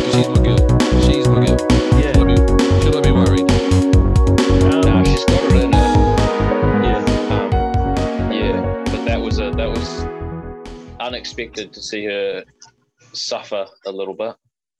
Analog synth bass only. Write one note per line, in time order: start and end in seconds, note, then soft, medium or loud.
0.13 0.22 B2 loud
0.35 0.44 B1 loud
0.47 0.55 B1 loud
0.69 0.78 B1 loud
0.92 1.00 B1 medium
1.03 1.11 B1 loud
1.25 1.34 B1 loud
1.36 1.45 B2 medium
1.47 1.56 B1 medium
1.70 1.78 B1 loud
1.92 2.01 B2 loud
2.14 2.23 F#1 loud
2.26 2.34 F#1 loud
2.48 2.57 F#1 loud
2.70 2.79 F#1 loud
2.82 2.90 F#1 loud
3.04 3.13 F#1 loud
3.15 3.24 F#2 loud
3.26 3.35 F#1 loud
3.49 3.57 F#1 loud
3.71 3.80 F#2 loud
3.93 4.02 F#1 loud
4.05 4.13 F#1 loud
4.27 4.36 F#1 medium
4.50 4.58 F#1 loud
4.60 4.69 F#1 loud
4.83 4.92 F#1 loud
4.94 5.03 F#2 medium
5.05 5.14 F#1 medium
5.28 5.36 F#1 loud
5.50 5.59 F#2 loud
5.73 5.81 G#1 loud
5.95 6.04 G#1 loud
6.07 6.15 G#1 loud
6.18 6.26 G#1 medium
6.40 6.48 G#1 medium
6.62 6.71 G#1 loud
6.74 6.82 G#2 medium
6.85 6.93 G#1 loud
7.07 7.16 G#1 loud
7.30 7.38 G#1 medium
7.52 7.60 F#1 loud
7.74 7.83 F#1 medium
7.86 7.94 F#1 loud
7.97 8.05 F#1 loud
8.19 8.28 F#1 loud
8.41 8.50 F#1 loud
8.53 8.61 F#2 loud
8.64 8.73 F#1 medium
8.86 8.95 F#1 loud
9.08 9.17 F#1 loud
9.31 9.39 E1 loud
9.53 9.62 E1 loud
9.65 9.73 E1 medium
9.76 9.84 E1 loud
9.98 10.07 E1 medium
10.21 10.29 E1 loud
10.32 10.40 E2 medium
10.43 10.52 E1 loud
10.65 10.74 E1 loud
10.88 10.96 E1 loud
11.10 11.19 B1 loud
11.32 11.41 B1 loud
11.44 11.52 B1 loud
11.55 11.63 B1 loud
11.77 11.86 B1 loud
11.99 12.08 B1 medium
12.11 12.19 B2 medium
12.22 12.30 B1 medium
12.44 12.53 B1 loud
12.67 12.75 B1 loud